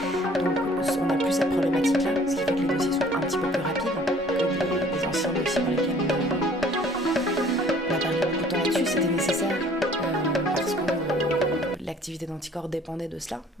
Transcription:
Already playing: F#3 C#4 F#4 C#5 F#5, downlifter
0.03 F#4, percussion blips
0.14 F#4
0.24 F#4 G4
0.35 F#4, percussion blips
0.46 F#4 A#4
0.56 F#4 A#4, percussion blips
0.67 F#4
0.78 F#4 C#5
0.88 F#4, percussion blips
1.09 A#4, percussion blips
1.20 A#4
1.41 F#4, percussion blips
1.52 F#4
1.63 percussion blips
1.73 A#4 B4
1.84 C#4 A#4
1.95 C#4, percussion blips
2.05 F#4 C#5
2.16 C#4 F#4, percussion blips
2.27 C#4
2.37 A#4 C#5
2.48 C#4 A#4, percussion blips
2.58 C#4
2.69 F#4 B4, percussion blips
2.80 C#4 F#4 E5
2.90 C#4
3.01 A#4, percussion blips
3.12 C#4 A#4
3.22 C#4, percussion blips
3.33 F#4
3.44 C#4 F#4
3.54 C#4, percussion blips
3.65 A#4
3.75 C#4 A#4, percussion blips
3.86 C#5
3.97 C#4 F#4
4.07 C#4 F#4, percussion blips
4.18 C#5
4.29 A#4, percussion blips
4.39 A#4
4.61 F#4, percussion blips
4.71 F#4
4.82 percussion blips
4.93 A#4
5.03 A#4
5.14 B3 E4 B4
5.24 B3 E4, percussion blips
5.35 B3 G#4
5.46 G#4 C#5
5.56 B3, percussion blips
5.67 B3 F#4
5.78 E4 B4, percussion blips
5.88 B3
5.99 B3 G#4
6.09 G#4 B4, percussion blips
6.20 B3
6.31 B3 F#4, percussion blips
6.41 E4 G#4
6.52 B3
6.63 B3 G#4, percussion blips
6.73 F#4 G#4
6.84 B3, percussion blips
6.95 B3 F#4
7.05 E4
7.16 B3, percussion blips
7.27 E4 G#4
7.37 B3 G#4, percussion blips
7.48 B3
7.58 F#4 B4
7.69 E4, percussion blips
7.90 G#4, percussion blips
8.01 G#4
8.22 F#4, percussion blips
8.33 E4
8.44 percussion blips
8.54 G#4 B4
8.65 E4 G#4
8.75 E4, percussion blips
8.86 F#4 D#5
8.97 E4, percussion blips
9.07 E4
9.18 G#4 C#5
9.29 E4 G#4, percussion blips
9.39 E4
9.50 F#4 B4, percussion blips
9.61 E4
9.71 E4
9.82 G#4 B4, percussion blips
9.93 E4 G#4
10.03 E4, percussion blips
10.14 F#4 G#4
10.24 E4
10.35 E4, percussion blips
10.46 F#4 G#4
10.56 E4 G#4, percussion blips
10.67 G#4
10.78 E4 F#4
10.88 E4, percussion blips
10.99 B4
11.10 G#4, percussion blips
11.20 G#4
11.31 E4
11.41 F#4, percussion blips
11.52 E4
11.63 percussion blips

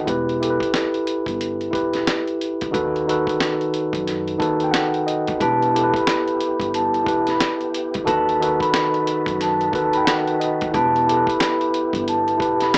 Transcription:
0.05 E1 E4 G4 B4, kick, closed hi-hat
0.29 closed hi-hat
0.40 E4 G4 A4, closed hi-hat
0.50 B4
0.60 kick, closed hi-hat
0.74 snare, closed hi-hat
0.94 closed hi-hat
1.07 closed hi-hat
1.26 G1, kick, closed hi-hat
1.41 closed hi-hat
1.61 closed hi-hat
1.71 E1 E4 G4 B4, kick
1.75 closed hi-hat
1.93 snare, closed hi-hat
2.07 snare, closed hi-hat
2.27 closed hi-hat
2.41 closed hi-hat
2.61 D2, kick, closed hi-hat
2.70 D#3 D#4 F#4 A4 B4, kick
2.74 D#2, closed hi-hat
2.96 closed hi-hat
3.06 D#3 D#4 F#4 A4 B4, closed hi-hat
3.27 kick, closed hi-hat
3.40 snare, closed hi-hat
3.61 closed hi-hat
3.74 closed hi-hat
3.93 F#2, kick, closed hi-hat
4.07 snare, closed hi-hat
4.28 closed hi-hat
4.38 D#2 D#3 D#4 F#4 A4 B4 A5, kick
4.42 closed hi-hat
4.60 G5, closed hi-hat
4.71 F#5, snare, closed hi-hat
4.94 closed hi-hat
5.07 D#5, closed hi-hat
5.28 D#2, kick, closed hi-hat
5.39 E1 B3 E4 G4 B4 A5, kick, closed hi-hat
5.63 closed hi-hat
5.74 E4 G4 A4, closed hi-hat
5.84 B4
5.94 B5, kick, closed hi-hat
6.07 finger snap, snare, closed hi-hat
6.28 closed hi-hat
6.41 closed hi-hat
6.60 G1, kick, closed hi-hat
6.74 A5, closed hi-hat
6.94 closed hi-hat
7.04 E1 E4 G4 B4, kick
7.08 closed hi-hat
7.27 B5, snare, closed hi-hat
7.40 finger snap, snare, closed hi-hat
7.61 closed hi-hat
7.74 closed hi-hat
7.94 D2, kick, closed hi-hat
8.03 D#3 D#4 F#4 A4 B4 A5, kick
8.07 D#2 D#3 D#4 F#4 A4 B4, closed hi-hat
8.29 closed hi-hat
8.40 D#3 D#4 F#4 A4 B4, closed hi-hat
8.60 B5, kick, closed hi-hat
8.74 finger snap, snare, closed hi-hat
8.94 closed hi-hat
9.07 closed hi-hat
9.26 F#2, kick, closed hi-hat
9.41 A5, snare, closed hi-hat
9.61 closed hi-hat
9.71 D#2 D#3 D#4 F#4 A4 B4 A5, kick
9.75 closed hi-hat
9.93 G5 B5, closed hi-hat
10.05 F#5, finger snap, snare, closed hi-hat
10.27 closed hi-hat
10.40 D#5, closed hi-hat
10.61 D#2, kick, closed hi-hat
10.72 E1 B3 E4 G4 B4 A5, kick, closed hi-hat
10.96 closed hi-hat
11.07 E4 G4 A4, closed hi-hat
11.17 B4
11.27 B5, kick, closed hi-hat
11.40 finger snap, snare, closed hi-hat
11.61 closed hi-hat
11.74 closed hi-hat
11.93 G1, kick, closed hi-hat
12.08 A5, closed hi-hat
12.28 closed hi-hat
12.37 E1 E4 G4 B4, kick
12.42 closed hi-hat
12.60 B5, snare, closed hi-hat
12.74 snare

